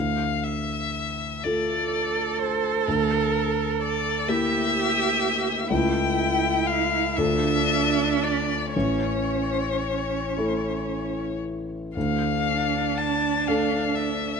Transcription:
Already playing: grand piano D2, violin F5
0.44 violin E5
1.44 grand piano A3 F4 A4, cello A4, violin D5
2.41 violin C5
2.87 grand piano D2, violin A#4
3.82 violin D5
4.28 grand piano A#3 E4 G4, cello G4, violin E5
5.70 grand piano C#2 A3 E4 A4, cello E4, violin G5
6.67 violin F5
7.17 grand piano D2 A3 F4 A4, cello D4, violin E5
8.23 violin D5
8.73 grand piano A1, cello C#4, violin C#5
10.37 grand piano A3 E4 A4
11.96 grand piano D2, cello D4, violin F5
12.98 violin A5
13.48 grand piano A3 D4 A4, violin F5
13.95 violin E5

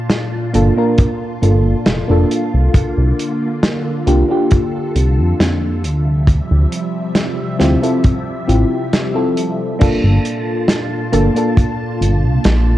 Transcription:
Already playing: string machine A#2 F4 A5, fm electric piano A#3 D4 F4 A4
0.10 snare, closed hi-hat
0.53 analog synth bass G1, fm electric piano A#3 D4 F4 A4, closed hi-hat
0.76 fm electric piano A#3 D4 F4 A#4
0.98 kick, closed hi-hat
1.42 analog synth bass G1, fm electric piano A#3 D4 F4 A4, closed hi-hat
1.86 analog synth bass F1, snare, closed hi-hat
2.08 analog synth bass F1, fm electric piano A#3 D4 F4 A4
2.31 string machine D3 A#3, closed hi-hat
2.54 analog synth bass C2
2.74 analog synth bass C2, kick, closed hi-hat
2.98 analog synth bass C2
3.19 closed hi-hat
3.63 snare, closed hi-hat
4.06 analog synth bass C2, fm electric piano A#3 D4 F4 G4, string machine A4, closed hi-hat
4.28 fm electric piano A#3 D4 F4 G4
4.51 kick, closed hi-hat
4.96 analog synth bass C2, closed hi-hat
5.19 analog synth bass F2
5.40 analog synth bass F2, snare, closed hi-hat
5.84 analog synth bass D2, string machine C3 F3 G3 E5, closed hi-hat
6.27 kick, closed hi-hat
6.51 analog synth bass D2
6.72 closed hi-hat
7.15 snare, closed hi-hat
7.59 analog synth bass D2, fm electric piano C4 E4 F4 G4, snare, closed hi-hat
7.82 fm electric piano C4 E4 F4 A4, closed hi-hat
8.04 kick, closed hi-hat
8.47 analog synth bass A1, fm electric piano C4 E4 F4 G4, closed hi-hat
8.93 snare, closed hi-hat
9.14 fm electric piano C4 E4 F4 A4
9.37 closed hi-hat
9.79 analog synth bass G1, string machine A#2 F4 A5, fm electric piano A#3 D4 F4 A4, kick, closed hi-hat, crash
10.04 analog synth bass G1
10.25 closed hi-hat
10.68 snare, closed hi-hat
11.12 analog synth bass G1, fm electric piano A#3 D4 F4 A4, closed hi-hat
11.35 fm electric piano A#3 D4 F4 A4, closed hi-hat
11.57 kick, closed hi-hat
12.01 analog synth bass G1, closed hi-hat
12.24 analog synth bass C2
12.44 analog synth bass A#1, snare, closed hi-hat

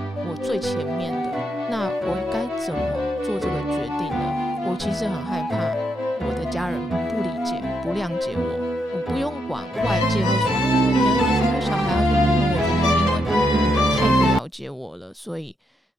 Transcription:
Already playing: cello section G2, lute G2, viola section B3, violin section G4 B4
0.15 viola section B3, violin section G4 B4, flute D5
0.39 viola section B3, violin section G4 B4, flute C5
0.62 lute G2 B3 G4 B4, cello section G2, viola section B3, violin section G4 B4, flute B4
0.85 viola section B3, violin section G4 B4, flute E5
1.08 viola section B3, violin section G4 B4, flute F#5
1.32 lute B2 D4 F#4 B4, cello section B2, viola section D4, violin section F#4 B4, flute E5
1.55 viola section D4, violin section F#4 B4
1.78 viola section D4, violin section F#4 B4, flute D5
2.01 cello section C#2, lute E4 F#4 A#4, viola section E4, violin section F#4 A#4, flute C#5
2.25 viola section E4, violin section F#4 A#4
2.48 viola section E4, violin section F#4 A#4, flute E5
2.71 lute D2, cello section D2, viola section D4, violin section F#4 B4, flute D5
2.94 viola section D4, violin section F#4 B4, flute C5
3.17 viola section D4, violin section F#4 B4, flute B4
3.41 lute D2 D4 F#4 B4, cello section D2, viola section D4, violin section F#4 B4, flute A4
3.64 viola section D4, violin section F#4 B4, flute D5
3.87 viola section D4, violin section F#4 B4, flute A5
4.10 lute D2 B3 F4 B4, cello section D2, viola section B3, violin section F4 B4, flute G5
4.34 viola section B3, violin section F4 B4
4.57 viola section B3, violin section F4 B4, flute F5
4.80 lute E2 B3 E4 G#4, cello section E2, viola section B3, violin section E4 G#4, flute E5
5.03 viola section B3, violin section E4 G#4
5.27 viola section B3, violin section E4 G#4, flute G#5
5.50 lute A2 C4 E4 A4, cello section A2, viola section C4, violin section E4 A4, flute E5
5.73 viola section C4, violin section E4 A4, flute D5
5.97 viola section C4, violin section E4 A4, flute C5
6.20 lute D2 B3 F4 B4, cello section D2, viola section B3, violin section F4 B4, flute B4
6.44 viola section B3, violin section F4 B4, flute E5
6.67 viola section B3, violin section F4 B4
6.90 lute E2 B3 E4 G#4, cello section E2, viola section B3, violin section E4 G#4, flute E5
7.14 viola section B3, violin section E4 G#4
7.37 viola section B3, violin section E4 G#4, flute F5
7.61 cello section C2, viola section C4, lute C4 E4 A4, violin section E4 A4, flute E5
7.85 viola section C4, violin section E4 A4, flute D5
8.09 viola section C4, violin section E4 A4, flute C5
8.33 lute E2, cello section E2, viola section B3, violin section E4 G#4, flute B4
8.57 viola section B3, violin section E4 G#4
8.81 viola section B3, violin section E4 G#4
9.05 lute E2 B3 E4 G#4, cello section E2, viola section B3, violin section E4 G#4
9.29 viola section B3, violin section E4 G#4
9.54 viola section B3, violin section E4 G#4
9.73 lute C4 E4 A4, flute E5, violin section E5
9.78 double bass section A1, lute A2, cello section A2, viola section C4, violin section E4
10.01 viola section C4, violin section C5 C6, flute C6
10.25 viola section C4, violin section B4 B5, flute B5
10.45 lute C4 E4 A4, viola section C4, violin section A4 A5
10.49 cello section C2, double bass section C2, flute A5
10.72 viola section C4
10.95 viola section C4, violin section B4 B5, flute B5
11.15 cello section D2, lute B3 F4 B4, viola section B3, violin section A5
11.19 double bass section D2, lute D2, violin section A4, flute A5
11.41 viola section B3, violin section F4 F5, flute F5
11.65 viola section B3, violin section G4 G5, flute G5
11.89 lute D2, cello section D2, double bass section D2, viola section B3, violin section F4 F5, flute F5
12.13 viola section B3
12.36 viola section B3
12.55 lute B3 E4 G#4
12.59 double bass section E1, lute E2, cello section E2, viola section G#3, violin section E4 E5, flute E5
12.83 viola section G#3, violin section D5 D6, flute D6
13.06 viola section G#3, violin section C5 C6, flute C6
13.25 lute B3 E4 G#4
13.29 lute D2, cello section D2, double bass section D2, viola section G#3, violin section B4 B5, flute B5
13.53 viola section G#3
13.77 viola section G#3, violin section D5 D6, flute D6
13.95 lute C4 E4 A4
14.00 double bass section C2, cello section C2, viola section A3, violin section C5 C6, flute C6
14.23 viola section A3, violin section A4 A5, flute A5

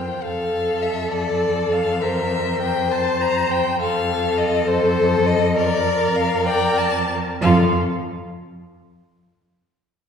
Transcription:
Already playing: cello F2, violin C5 G5
0.08 viola F4
0.23 cello F2, viola A4, violin A4 F5
0.83 violin E5
1.12 viola A4, violin D5
1.73 violin F5
2.02 viola A#4, violin C5 E5
2.61 violin G5
2.91 viola C5, violin A5
3.21 violin A#5
3.51 violin G5
3.79 cello F2, viola A4, violin A4 F5
4.38 violin D#5
4.68 violin A4 C5
5.26 violin D#5
5.55 viola A#4, violin A#4 D5
6.16 violin F5
6.46 viola A#4, violin D5 G5
6.78 violin A5
7.42 cello F2, viola F4, violin A4 F5

